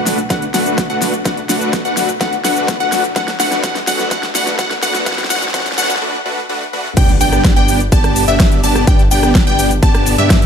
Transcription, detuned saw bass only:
Already playing: B1
0.30 B1
0.54 B1
0.90 B1
1.25 B1
1.49 B1
1.85 B1
2.21 B1
2.45 B1
2.80 B1
3.16 E1
3.40 E1
3.64 E1
3.87 E1
4.11 E1
4.35 E1
4.59 E1
4.83 E1
5.06 E1
5.30 E1
5.54 E1
5.78 E1
6.97 G1
7.21 G1
7.56 G1
7.92 G1
8.28 G1
8.64 G1
8.87 G1
9.11 G1
9.47 G1
9.83 G1
10.18 G2

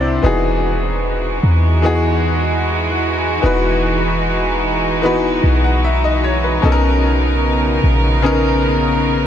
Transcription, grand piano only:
Already playing: C3 C4 D4 E4 C5 D5 E5 F#5 G5
0.22 E3 B3 D#4 F#4 G#4
1.82 E3 B3 D#4 F#4 G#4
3.42 E3 B3 D#4 F#4 B4
5.02 E3 B3 D#4 F#4 B4
5.64 F#5
5.84 E5
6.04 D#5
6.24 C#5
6.44 B4
6.62 B2 B3 C#4 D#4 A4
6.72 A#4
8.22 C#3 B3 C#4 D#4 A#4

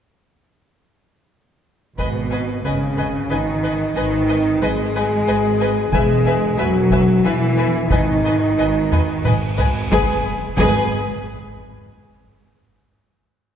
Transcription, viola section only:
1.99 B4
2.32 B4
2.65 B4
2.97 B4
3.30 B4
3.63 B4
3.97 B4
4.29 B4
4.62 B4
4.95 B4
5.29 B4
5.61 B4
5.94 B4
6.27 B4
6.59 B4
6.92 B4
7.25 B4
7.58 B4
7.91 B4
8.26 B4
8.59 B4
8.92 B4
9.24 B4
9.58 B4
9.92 G#4
10.57 G#4

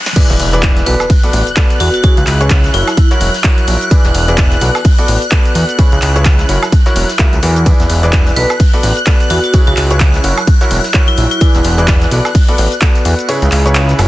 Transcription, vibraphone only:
0.86 B4
1.80 F#4
1.94 F#4
2.04 F#4
2.74 E4
8.36 B4
9.30 F#4
9.44 F#4
9.67 F#4
9.77 F#4
11.08 E4
11.31 E4
11.41 E4

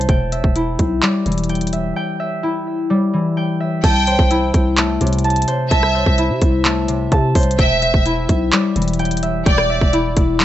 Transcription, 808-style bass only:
0.09 E1
0.44 E1
0.79 B1
1.26 E1
3.84 C2
4.19 C2
4.54 C2
5.01 C2
5.71 C2
6.06 C2
6.30 C3
6.42 C2
7.12 C3
7.35 C2
7.59 E1
7.94 E1
8.29 B1
8.76 E1
9.46 E1
9.81 E1
10.17 E1

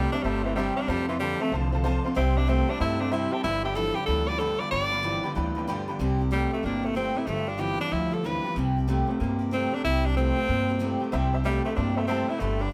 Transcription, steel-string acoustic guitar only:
Already playing: C3 G3 C4 E4 G4
0.12 C4 E4 G4
0.24 G3 C4 E4 G4
0.45 C4 E4 G4
0.57 C3 G3 C4 E4 G4
0.77 C4 E4 G4
0.88 F3 C4 F4 A4
1.09 C4 F4 A4
1.20 F3 C4 F4 A4
1.40 C4 A4
1.52 F3 C4 F4 A4
1.72 C4 F4 A4
1.84 F3 C4 F4 A4
2.04 C4 F4 A4
2.15 C3 G3 C4 E4 G4
2.35 C4 E4 G4
2.47 C3 G3 C4 E4 G4
2.68 C4 E4 G4
2.78 G3 C4 E4 G4
2.99 C4 E4 G4
3.12 C3 G3 C4 E4 G4
3.31 C4 E4 G4
3.44 G2 D3 F3 B3 F4 G4
3.62 F3 B3 F4 G4
3.75 G2 D3 F3 B3 F4 G4
3.95 F3 B3 F4 G4
4.07 F3 B3 F4
4.28 F3 B3 F4 G4
4.39 G2 D3 F3 B3 F4 G4
4.58 F3 B3 F4 G4
4.71 G2 D3 F3 B3 F4 G4
4.90 F3 B3 F4 G4
5.03 G2 D3 F3 B3 F4 G4
5.23 F3 B3 F4 G4
5.35 F3 B3 F4 G4
5.55 F3 B3 F4 G4
5.67 G2 D3 F3 B3 F4 G4
5.88 F3 B3 F4 G4
5.99 C3 G3 C4 E4 G4
6.19 C4 E4 G4
6.31 C3 G3 C4 E4 G4
6.51 C4 E4 G4
6.63 G3 C4 E4 G4
6.83 C4 E4 G4
6.95 C3 G3 C4 E4 G4
7.15 C4 E4 G4
7.27 G2 D3 F3 B3 F4 G4
7.47 F3 B3 F4 G4
7.58 G2 D3 F3 B3 F4 G4
7.77 F3 B3 F4 G4
7.90 F3 B3 F4 G4
8.11 F3 B3 F4 G4
8.24 G2 D3 F3 B3 F4 G4
8.44 F3 B3 F4 G4
8.56 C3 G3 C4 E4 G4
8.77 C4 E4 G4
8.88 C3 G3 C4 E4 G4
9.07 C4 E4 G4
9.20 G3 C4 E4 G4
9.39 C4 E4 G4
9.51 C3 G3 C4 E4 G4
9.72 C4 E4 G4
9.85 C3 G3 C4 E4 G4
10.04 C4 E4 G4
10.17 C3 G3 C4 E4 G4
10.37 C4 E4 G4
10.48 G3 C4 E4 G4
10.69 C4 E4 G4
10.79 C3 G3 C4 E4 G4
11.00 C4 E4 G4
11.12 C3 G3 C4 E4 G4
11.33 C4 E4 G4
11.44 C3 G3 C4 E4 G4
11.65 C4 E4 G4
11.75 G3 C4 E4 G4
11.97 C4 E4 G4
12.08 C3 G3 C4 E4 G4
12.28 C4 E4 G4
12.40 G2 D3 F3 B3 F4 G4
12.59 F3 B3 F4 G4

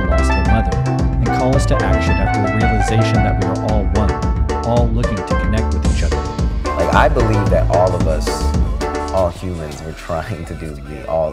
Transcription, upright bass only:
0.05 C2
0.72 C3
1.13 B1
1.53 A1
1.94 E2
2.21 A1
2.87 A2
3.28 A1
3.69 D2
4.09 A1
4.36 D2
5.03 D3
5.43 D2
5.85 D2
6.25 D2
7.19 A1
8.00 D2
8.41 D2

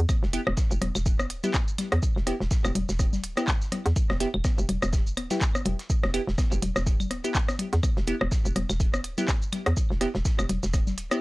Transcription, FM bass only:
0.23 E1
0.47 E1
0.71 E1
0.82 E1
0.95 E1
1.30 D1
1.92 E2
2.16 E1
2.40 E1
2.65 E1
2.75 E1
2.89 E1
3.24 D1
3.86 E2
4.10 E1
4.34 E1
4.58 E1
4.69 E1
4.83 E1
5.17 D1
5.66 E1
6.03 E1
6.27 E1
6.52 E1
6.62 E1
6.76 E1
7.11 D1
7.73 E2
7.97 E1
8.21 E1
8.45 E1
8.56 E1
8.70 E1
9.04 D1
9.66 E2
9.90 E1
10.15 E1
10.39 E1
10.49 E1
10.63 E1
10.98 D1

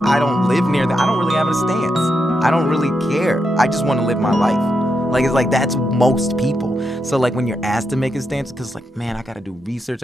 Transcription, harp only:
Already playing: B3
0.05 B2
0.35 F#3
0.65 D#4
1.28 B4
1.61 F#4
1.95 E3
2.29 B3
2.65 G#4
3.44 E5
3.87 B4
4.22 E2
4.26 B2
4.31 G#3
4.35 E4 B4
4.43 E5

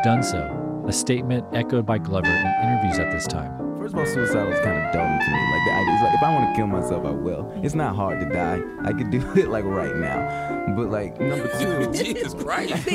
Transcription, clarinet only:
Already playing: G5
0.16 F5
2.24 A5
2.45 G5
2.92 E5
3.97 A#4
4.16 B4
4.31 C5
4.51 D5
4.65 E5
4.85 F5
4.99 G5
5.20 A5
5.34 B5
5.87 G#5
8.08 E5
8.30 C5
8.43 A4
8.64 E4
8.79 D4
9.00 D#4
9.13 E4
9.35 F4
9.48 E4
9.70 G4
9.83 B4
10.02 E5
10.16 F5
11.19 C5
11.40 D5

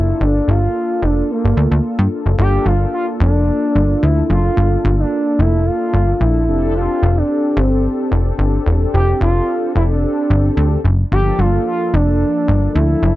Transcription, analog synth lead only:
Already playing: E4
0.22 D4
0.49 F4
1.04 D4
1.31 A#3
2.40 G4
2.66 F4
2.94 F4
3.21 D4
4.03 E4
4.31 F4
4.99 D4
5.40 E4
5.66 F4
6.21 E4
6.76 F4
7.17 D4
7.58 C4
8.94 G4
9.22 F4
9.76 E4
9.91 D4
11.12 G4
11.40 F4
11.66 F4
11.94 D4
12.75 E4

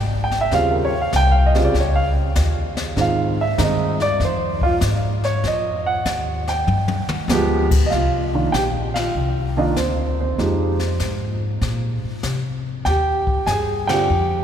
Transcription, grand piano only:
0.24 G5
0.41 E5
0.52 C#3 G3 C4 F4 F5
0.71 A#4
0.85 C#5
1.02 F5
1.16 G5
1.31 F5
1.46 D#5
1.55 C#3 G3 C4 F4
1.65 D5
1.80 C#5
1.96 F5
2.97 D#3 G#3 C4 F4
3.01 F5
3.41 E5
3.58 D#3 G#3 C4 D#4
3.63 D#5
4.02 D5
4.24 C5
4.63 F4
5.25 C#5
5.47 D#5
5.86 F#5
6.49 G5
7.30 F3 G#3 B3 G4
7.86 D#5 F5
7.93 F4
8.34 D#3 A#3 D4 F4
8.52 G4 G5
8.94 F4 F5
9.57 D#3 A#3 D4 D#4 F4 D#5
9.76 C4 C5
10.20 C4 C5
10.38 F3 G#3 D#4 G4
12.85 G4 G5
13.46 G#4 G#5
13.87 D3 G3 C4 F4 G4 G5

